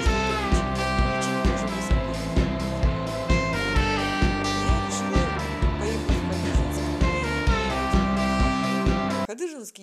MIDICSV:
0, 0, Header, 1, 7, 480
1, 0, Start_track
1, 0, Tempo, 462963
1, 58, Time_signature, 4, 2, 24, 8
1, 9592, End_track
2, 0, Start_track
2, 0, Title_t, "String machine"
2, 0, Program_c, 0, 50
2, 72, Note_on_c, 0, 72, 78
2, 73, Note_on_c, 0, 76, 73
2, 75, Note_on_c, 0, 84, 92
2, 82, Note_on_c, 0, 67, 78
2, 1958, Note_off_c, 0, 76, 0
2, 1971, Note_on_c, 0, 76, 69
2, 1972, Note_off_c, 0, 67, 0
2, 1975, Note_on_c, 0, 69, 83
2, 3631, Note_off_c, 0, 72, 0
2, 3632, Note_off_c, 0, 84, 0
2, 3637, Note_on_c, 0, 67, 84
2, 3639, Note_off_c, 0, 76, 0
2, 3641, Note_off_c, 0, 69, 0
2, 3649, Note_on_c, 0, 70, 81
2, 3649, Note_on_c, 0, 86, 91
2, 3653, Note_on_c, 0, 81, 86
2, 5788, Note_off_c, 0, 67, 0
2, 5794, Note_off_c, 0, 70, 0
2, 5826, Note_on_c, 0, 74, 75
2, 5836, Note_on_c, 0, 65, 83
2, 7695, Note_off_c, 0, 86, 0
2, 7698, Note_off_c, 0, 81, 0
2, 7725, Note_off_c, 0, 74, 0
2, 7730, Note_off_c, 0, 65, 0
2, 7742, Note_on_c, 0, 88, 87
2, 7748, Note_on_c, 0, 84, 75
2, 7750, Note_on_c, 0, 67, 82
2, 7755, Note_on_c, 0, 76, 70
2, 9592, Note_off_c, 0, 67, 0
2, 9592, Note_off_c, 0, 76, 0
2, 9592, Note_off_c, 0, 84, 0
2, 9592, Note_off_c, 0, 88, 0
2, 9592, End_track
3, 0, Start_track
3, 0, Title_t, "Trumpet"
3, 0, Program_c, 1, 56
3, 71, Note_on_c, 1, 69, 109
3, 317, Note_on_c, 1, 67, 103
3, 332, Note_off_c, 1, 69, 0
3, 788, Note_off_c, 1, 67, 0
3, 810, Note_on_c, 1, 67, 106
3, 1473, Note_off_c, 1, 67, 0
3, 1513, Note_on_c, 1, 67, 89
3, 1730, Note_off_c, 1, 67, 0
3, 1757, Note_on_c, 1, 64, 83
3, 2195, Note_off_c, 1, 64, 0
3, 3404, Note_on_c, 1, 72, 110
3, 3663, Note_on_c, 1, 70, 104
3, 3679, Note_off_c, 1, 72, 0
3, 3889, Note_on_c, 1, 69, 117
3, 3904, Note_off_c, 1, 70, 0
3, 4120, Note_on_c, 1, 67, 107
3, 4136, Note_off_c, 1, 69, 0
3, 4594, Note_off_c, 1, 67, 0
3, 4600, Note_on_c, 1, 67, 99
3, 5056, Note_off_c, 1, 67, 0
3, 5081, Note_on_c, 1, 67, 84
3, 5303, Note_off_c, 1, 67, 0
3, 5309, Note_on_c, 1, 67, 100
3, 5568, Note_on_c, 1, 64, 83
3, 5583, Note_off_c, 1, 67, 0
3, 6055, Note_off_c, 1, 64, 0
3, 7282, Note_on_c, 1, 72, 102
3, 7502, Note_on_c, 1, 70, 99
3, 7518, Note_off_c, 1, 72, 0
3, 7742, Note_off_c, 1, 70, 0
3, 7750, Note_on_c, 1, 69, 108
3, 7990, Note_on_c, 1, 67, 104
3, 8006, Note_off_c, 1, 69, 0
3, 8466, Note_off_c, 1, 67, 0
3, 8476, Note_on_c, 1, 67, 107
3, 9148, Note_off_c, 1, 67, 0
3, 9222, Note_on_c, 1, 67, 91
3, 9433, Note_on_c, 1, 64, 82
3, 9449, Note_off_c, 1, 67, 0
3, 9592, Note_off_c, 1, 64, 0
3, 9592, End_track
4, 0, Start_track
4, 0, Title_t, "Overdriven electric guitar"
4, 0, Program_c, 2, 29
4, 75, Note_on_c, 2, 55, 102
4, 86, Note_on_c, 2, 60, 95
4, 105, Note_on_c, 2, 64, 113
4, 320, Note_off_c, 2, 64, 0
4, 324, Note_on_c, 2, 64, 74
4, 339, Note_off_c, 2, 60, 0
4, 343, Note_on_c, 2, 60, 58
4, 530, Note_off_c, 2, 55, 0
4, 543, Note_on_c, 2, 55, 71
4, 553, Note_off_c, 2, 60, 0
4, 557, Note_on_c, 2, 60, 77
4, 569, Note_off_c, 2, 64, 0
4, 573, Note_on_c, 2, 64, 77
4, 1003, Note_off_c, 2, 55, 0
4, 1015, Note_on_c, 2, 55, 84
4, 1024, Note_off_c, 2, 60, 0
4, 1036, Note_on_c, 2, 60, 95
4, 1040, Note_off_c, 2, 64, 0
4, 1053, Note_on_c, 2, 64, 96
4, 1238, Note_off_c, 2, 64, 0
4, 1251, Note_on_c, 2, 64, 75
4, 1268, Note_off_c, 2, 60, 0
4, 1281, Note_on_c, 2, 60, 66
4, 1480, Note_off_c, 2, 55, 0
4, 1491, Note_off_c, 2, 60, 0
4, 1493, Note_on_c, 2, 55, 70
4, 1504, Note_on_c, 2, 60, 84
4, 1505, Note_off_c, 2, 64, 0
4, 1518, Note_on_c, 2, 64, 76
4, 1720, Note_off_c, 2, 64, 0
4, 1732, Note_on_c, 2, 64, 87
4, 1744, Note_off_c, 2, 60, 0
4, 1757, Note_on_c, 2, 60, 59
4, 1960, Note_off_c, 2, 55, 0
4, 1961, Note_off_c, 2, 64, 0
4, 1964, Note_on_c, 2, 52, 110
4, 1970, Note_off_c, 2, 60, 0
4, 1982, Note_on_c, 2, 60, 103
4, 2000, Note_on_c, 2, 64, 106
4, 2191, Note_off_c, 2, 64, 0
4, 2203, Note_on_c, 2, 64, 78
4, 2219, Note_off_c, 2, 60, 0
4, 2231, Note_on_c, 2, 60, 60
4, 2437, Note_off_c, 2, 52, 0
4, 2450, Note_on_c, 2, 52, 76
4, 2456, Note_off_c, 2, 60, 0
4, 2465, Note_off_c, 2, 64, 0
4, 2469, Note_on_c, 2, 60, 84
4, 2477, Note_on_c, 2, 64, 78
4, 2919, Note_off_c, 2, 52, 0
4, 2931, Note_on_c, 2, 52, 91
4, 2938, Note_off_c, 2, 60, 0
4, 2950, Note_on_c, 2, 60, 94
4, 2952, Note_off_c, 2, 64, 0
4, 2965, Note_on_c, 2, 64, 105
4, 3165, Note_off_c, 2, 64, 0
4, 3178, Note_on_c, 2, 64, 80
4, 3202, Note_off_c, 2, 60, 0
4, 3215, Note_on_c, 2, 60, 60
4, 3403, Note_off_c, 2, 52, 0
4, 3415, Note_on_c, 2, 52, 79
4, 3417, Note_off_c, 2, 60, 0
4, 3428, Note_off_c, 2, 64, 0
4, 3430, Note_on_c, 2, 60, 85
4, 3441, Note_on_c, 2, 64, 87
4, 3643, Note_off_c, 2, 52, 0
4, 3651, Note_off_c, 2, 60, 0
4, 3651, Note_off_c, 2, 64, 0
4, 3655, Note_on_c, 2, 62, 102
4, 3675, Note_on_c, 2, 58, 86
4, 3683, Note_on_c, 2, 55, 81
4, 3869, Note_off_c, 2, 55, 0
4, 3882, Note_on_c, 2, 55, 92
4, 3883, Note_off_c, 2, 58, 0
4, 3895, Note_on_c, 2, 58, 101
4, 3909, Note_off_c, 2, 62, 0
4, 3913, Note_on_c, 2, 62, 109
4, 4128, Note_off_c, 2, 62, 0
4, 4132, Note_on_c, 2, 62, 76
4, 4149, Note_off_c, 2, 58, 0
4, 4162, Note_on_c, 2, 58, 59
4, 4366, Note_off_c, 2, 55, 0
4, 4379, Note_on_c, 2, 55, 71
4, 4380, Note_off_c, 2, 58, 0
4, 4392, Note_on_c, 2, 58, 79
4, 4404, Note_off_c, 2, 62, 0
4, 4408, Note_on_c, 2, 62, 86
4, 4839, Note_off_c, 2, 55, 0
4, 4851, Note_on_c, 2, 55, 93
4, 4854, Note_off_c, 2, 58, 0
4, 4864, Note_off_c, 2, 62, 0
4, 4866, Note_on_c, 2, 58, 97
4, 4877, Note_on_c, 2, 62, 109
4, 5090, Note_off_c, 2, 62, 0
4, 5102, Note_on_c, 2, 62, 78
4, 5115, Note_off_c, 2, 58, 0
4, 5127, Note_on_c, 2, 58, 58
4, 5337, Note_off_c, 2, 55, 0
4, 5348, Note_on_c, 2, 55, 77
4, 5349, Note_off_c, 2, 58, 0
4, 5361, Note_off_c, 2, 62, 0
4, 5361, Note_on_c, 2, 58, 81
4, 5374, Note_on_c, 2, 62, 80
4, 5574, Note_off_c, 2, 62, 0
4, 5586, Note_on_c, 2, 62, 72
4, 5606, Note_off_c, 2, 58, 0
4, 5619, Note_on_c, 2, 58, 69
4, 5809, Note_off_c, 2, 62, 0
4, 5810, Note_off_c, 2, 55, 0
4, 5822, Note_on_c, 2, 53, 92
4, 5826, Note_off_c, 2, 58, 0
4, 5833, Note_on_c, 2, 57, 102
4, 5853, Note_on_c, 2, 62, 105
4, 6046, Note_off_c, 2, 62, 0
4, 6058, Note_on_c, 2, 62, 75
4, 6079, Note_off_c, 2, 57, 0
4, 6092, Note_on_c, 2, 57, 65
4, 6290, Note_off_c, 2, 53, 0
4, 6302, Note_on_c, 2, 53, 70
4, 6307, Note_off_c, 2, 57, 0
4, 6317, Note_off_c, 2, 62, 0
4, 6320, Note_on_c, 2, 57, 80
4, 6329, Note_on_c, 2, 62, 76
4, 6780, Note_off_c, 2, 53, 0
4, 6792, Note_on_c, 2, 53, 90
4, 6793, Note_off_c, 2, 57, 0
4, 6802, Note_off_c, 2, 62, 0
4, 6806, Note_on_c, 2, 57, 108
4, 6814, Note_on_c, 2, 62, 112
4, 7028, Note_off_c, 2, 62, 0
4, 7041, Note_on_c, 2, 62, 70
4, 7057, Note_off_c, 2, 57, 0
4, 7069, Note_on_c, 2, 57, 59
4, 7258, Note_off_c, 2, 53, 0
4, 7271, Note_on_c, 2, 53, 69
4, 7275, Note_off_c, 2, 57, 0
4, 7285, Note_off_c, 2, 62, 0
4, 7287, Note_on_c, 2, 57, 74
4, 7298, Note_on_c, 2, 62, 77
4, 7494, Note_off_c, 2, 62, 0
4, 7506, Note_on_c, 2, 62, 75
4, 7527, Note_off_c, 2, 57, 0
4, 7539, Note_on_c, 2, 57, 67
4, 7730, Note_off_c, 2, 62, 0
4, 7732, Note_off_c, 2, 53, 0
4, 7746, Note_off_c, 2, 57, 0
4, 7755, Note_on_c, 2, 55, 97
4, 7770, Note_on_c, 2, 60, 94
4, 7788, Note_on_c, 2, 64, 104
4, 7975, Note_off_c, 2, 64, 0
4, 7979, Note_on_c, 2, 64, 75
4, 8006, Note_off_c, 2, 60, 0
4, 8010, Note_on_c, 2, 60, 58
4, 8208, Note_off_c, 2, 55, 0
4, 8220, Note_on_c, 2, 55, 74
4, 8232, Note_off_c, 2, 60, 0
4, 8237, Note_on_c, 2, 60, 84
4, 8244, Note_off_c, 2, 64, 0
4, 8248, Note_on_c, 2, 64, 84
4, 8691, Note_off_c, 2, 55, 0
4, 8702, Note_off_c, 2, 60, 0
4, 8704, Note_on_c, 2, 55, 88
4, 8715, Note_on_c, 2, 60, 103
4, 8725, Note_off_c, 2, 64, 0
4, 8737, Note_on_c, 2, 64, 101
4, 8921, Note_off_c, 2, 64, 0
4, 8933, Note_on_c, 2, 64, 80
4, 8954, Note_off_c, 2, 60, 0
4, 8967, Note_on_c, 2, 60, 57
4, 9159, Note_off_c, 2, 55, 0
4, 9169, Note_off_c, 2, 60, 0
4, 9172, Note_on_c, 2, 55, 70
4, 9182, Note_on_c, 2, 60, 78
4, 9190, Note_off_c, 2, 64, 0
4, 9203, Note_on_c, 2, 64, 77
4, 9404, Note_off_c, 2, 64, 0
4, 9416, Note_on_c, 2, 64, 90
4, 9434, Note_off_c, 2, 60, 0
4, 9446, Note_on_c, 2, 60, 65
4, 9592, Note_off_c, 2, 55, 0
4, 9592, Note_off_c, 2, 60, 0
4, 9592, Note_off_c, 2, 64, 0
4, 9592, End_track
5, 0, Start_track
5, 0, Title_t, "Clean electric guitar"
5, 0, Program_c, 3, 27
5, 7752, Note_on_c, 3, 48, 78
5, 7985, Note_off_c, 3, 48, 0
5, 7997, Note_on_c, 3, 48, 73
5, 8462, Note_on_c, 3, 64, 86
5, 8925, Note_off_c, 3, 48, 0
5, 8938, Note_on_c, 3, 48, 75
5, 9592, Note_off_c, 3, 48, 0
5, 9592, Note_off_c, 3, 64, 0
5, 9592, End_track
6, 0, Start_track
6, 0, Title_t, "Picked electric bass"
6, 0, Program_c, 4, 34
6, 58, Note_on_c, 4, 36, 99
6, 449, Note_off_c, 4, 36, 0
6, 538, Note_on_c, 4, 36, 97
6, 1018, Note_on_c, 4, 48, 105
6, 1033, Note_off_c, 4, 36, 0
6, 1409, Note_off_c, 4, 48, 0
6, 1502, Note_on_c, 4, 34, 75
6, 1892, Note_off_c, 4, 34, 0
6, 1971, Note_on_c, 4, 33, 92
6, 2365, Note_off_c, 4, 33, 0
6, 2454, Note_on_c, 4, 36, 94
6, 2652, Note_off_c, 4, 36, 0
6, 2679, Note_on_c, 4, 36, 100
6, 2883, Note_off_c, 4, 36, 0
6, 2931, Note_on_c, 4, 33, 96
6, 3325, Note_off_c, 4, 33, 0
6, 3412, Note_on_c, 4, 33, 99
6, 3611, Note_off_c, 4, 33, 0
6, 3657, Note_on_c, 4, 31, 104
6, 4244, Note_off_c, 4, 31, 0
6, 4374, Note_on_c, 4, 31, 95
6, 4859, Note_on_c, 4, 43, 105
6, 4875, Note_off_c, 4, 31, 0
6, 5251, Note_off_c, 4, 43, 0
6, 5341, Note_on_c, 4, 38, 84
6, 5732, Note_off_c, 4, 38, 0
6, 5821, Note_on_c, 4, 38, 101
6, 6212, Note_off_c, 4, 38, 0
6, 6310, Note_on_c, 4, 41, 95
6, 6502, Note_off_c, 4, 41, 0
6, 6536, Note_on_c, 4, 41, 94
6, 6734, Note_off_c, 4, 41, 0
6, 6787, Note_on_c, 4, 38, 97
6, 7176, Note_off_c, 4, 38, 0
6, 7264, Note_on_c, 4, 38, 92
6, 7654, Note_off_c, 4, 38, 0
6, 7743, Note_on_c, 4, 36, 105
6, 8133, Note_off_c, 4, 36, 0
6, 8223, Note_on_c, 4, 36, 94
6, 8701, Note_on_c, 4, 48, 106
6, 8717, Note_off_c, 4, 36, 0
6, 9092, Note_off_c, 4, 48, 0
6, 9188, Note_on_c, 4, 43, 81
6, 9576, Note_off_c, 4, 43, 0
6, 9592, End_track
7, 0, Start_track
7, 0, Title_t, "Drums"
7, 57, Note_on_c, 9, 49, 122
7, 62, Note_on_c, 9, 36, 117
7, 160, Note_off_c, 9, 49, 0
7, 166, Note_off_c, 9, 36, 0
7, 302, Note_on_c, 9, 46, 84
7, 406, Note_off_c, 9, 46, 0
7, 537, Note_on_c, 9, 38, 103
7, 541, Note_on_c, 9, 36, 115
7, 640, Note_off_c, 9, 38, 0
7, 645, Note_off_c, 9, 36, 0
7, 781, Note_on_c, 9, 46, 90
7, 884, Note_off_c, 9, 46, 0
7, 1023, Note_on_c, 9, 36, 118
7, 1126, Note_off_c, 9, 36, 0
7, 1259, Note_on_c, 9, 46, 87
7, 1363, Note_off_c, 9, 46, 0
7, 1499, Note_on_c, 9, 38, 104
7, 1500, Note_on_c, 9, 36, 114
7, 1603, Note_off_c, 9, 38, 0
7, 1604, Note_off_c, 9, 36, 0
7, 1736, Note_on_c, 9, 46, 83
7, 1840, Note_off_c, 9, 46, 0
7, 1978, Note_on_c, 9, 36, 115
7, 2082, Note_off_c, 9, 36, 0
7, 2215, Note_on_c, 9, 46, 83
7, 2318, Note_off_c, 9, 46, 0
7, 2452, Note_on_c, 9, 38, 120
7, 2456, Note_on_c, 9, 36, 110
7, 2556, Note_off_c, 9, 38, 0
7, 2560, Note_off_c, 9, 36, 0
7, 2693, Note_on_c, 9, 46, 80
7, 2796, Note_off_c, 9, 46, 0
7, 2935, Note_on_c, 9, 36, 124
7, 3039, Note_off_c, 9, 36, 0
7, 3180, Note_on_c, 9, 46, 76
7, 3284, Note_off_c, 9, 46, 0
7, 3419, Note_on_c, 9, 36, 113
7, 3422, Note_on_c, 9, 38, 110
7, 3523, Note_off_c, 9, 36, 0
7, 3526, Note_off_c, 9, 38, 0
7, 3659, Note_on_c, 9, 46, 84
7, 3762, Note_off_c, 9, 46, 0
7, 3898, Note_on_c, 9, 36, 110
7, 3900, Note_on_c, 9, 57, 99
7, 4002, Note_off_c, 9, 36, 0
7, 4003, Note_off_c, 9, 57, 0
7, 4134, Note_on_c, 9, 46, 81
7, 4238, Note_off_c, 9, 46, 0
7, 4373, Note_on_c, 9, 38, 109
7, 4378, Note_on_c, 9, 36, 122
7, 4477, Note_off_c, 9, 38, 0
7, 4482, Note_off_c, 9, 36, 0
7, 4618, Note_on_c, 9, 46, 91
7, 4721, Note_off_c, 9, 46, 0
7, 4862, Note_on_c, 9, 36, 126
7, 4965, Note_off_c, 9, 36, 0
7, 5096, Note_on_c, 9, 46, 89
7, 5200, Note_off_c, 9, 46, 0
7, 5340, Note_on_c, 9, 38, 117
7, 5344, Note_on_c, 9, 36, 108
7, 5444, Note_off_c, 9, 38, 0
7, 5448, Note_off_c, 9, 36, 0
7, 5589, Note_on_c, 9, 46, 86
7, 5692, Note_off_c, 9, 46, 0
7, 5830, Note_on_c, 9, 36, 120
7, 5934, Note_off_c, 9, 36, 0
7, 6078, Note_on_c, 9, 46, 82
7, 6181, Note_off_c, 9, 46, 0
7, 6313, Note_on_c, 9, 36, 107
7, 6319, Note_on_c, 9, 38, 103
7, 6417, Note_off_c, 9, 36, 0
7, 6423, Note_off_c, 9, 38, 0
7, 6556, Note_on_c, 9, 46, 85
7, 6660, Note_off_c, 9, 46, 0
7, 6671, Note_on_c, 9, 38, 78
7, 6775, Note_off_c, 9, 38, 0
7, 6789, Note_on_c, 9, 36, 115
7, 6893, Note_off_c, 9, 36, 0
7, 7027, Note_on_c, 9, 46, 76
7, 7131, Note_off_c, 9, 46, 0
7, 7267, Note_on_c, 9, 38, 110
7, 7270, Note_on_c, 9, 36, 110
7, 7370, Note_off_c, 9, 38, 0
7, 7373, Note_off_c, 9, 36, 0
7, 7502, Note_on_c, 9, 46, 78
7, 7606, Note_off_c, 9, 46, 0
7, 7740, Note_on_c, 9, 49, 101
7, 7747, Note_on_c, 9, 36, 113
7, 7844, Note_off_c, 9, 49, 0
7, 7851, Note_off_c, 9, 36, 0
7, 7982, Note_on_c, 9, 46, 73
7, 8085, Note_off_c, 9, 46, 0
7, 8227, Note_on_c, 9, 36, 117
7, 8229, Note_on_c, 9, 38, 115
7, 8331, Note_off_c, 9, 36, 0
7, 8333, Note_off_c, 9, 38, 0
7, 8467, Note_on_c, 9, 46, 86
7, 8571, Note_off_c, 9, 46, 0
7, 8709, Note_on_c, 9, 36, 120
7, 8813, Note_off_c, 9, 36, 0
7, 8953, Note_on_c, 9, 46, 90
7, 9057, Note_off_c, 9, 46, 0
7, 9191, Note_on_c, 9, 36, 101
7, 9192, Note_on_c, 9, 38, 120
7, 9294, Note_off_c, 9, 36, 0
7, 9295, Note_off_c, 9, 38, 0
7, 9438, Note_on_c, 9, 46, 88
7, 9542, Note_off_c, 9, 46, 0
7, 9592, End_track
0, 0, End_of_file